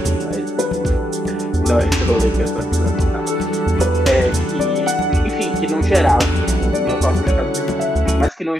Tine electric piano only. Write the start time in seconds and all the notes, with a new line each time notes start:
Already playing: D4 F#4 G4 A4
0.81 D4 F#4
0.86 G4 A4
1.62 D4 F#4 G4 A4
2.95 D4 F#4
2.99 G4 A4
3.77 D4 F#4 G4 A4
5.10 D4 F#4
5.15 G4 A4
5.92 D4 F#4 G4 A4
6.86 D4 F#4 G4 D5
7.23 C#4 E4
7.28 F#4 A4
8.06 C#4 E4 F#4 A4